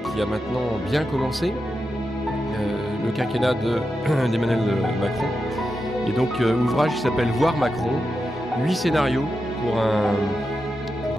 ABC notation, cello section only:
X:1
M:6/8
L:1/8
Q:3/8=54
K:C#m
V:1 name="Cello section"
F E A G F E- | E6 | G3 F3- | F6 |
E F G4 |]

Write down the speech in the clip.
qui a maintenant bien commencé, euh, le quinquennat de d'Emmanuel Macron. Et donc, ouvrage qui s'appelle Voir Macron, huit scénarios pour un pour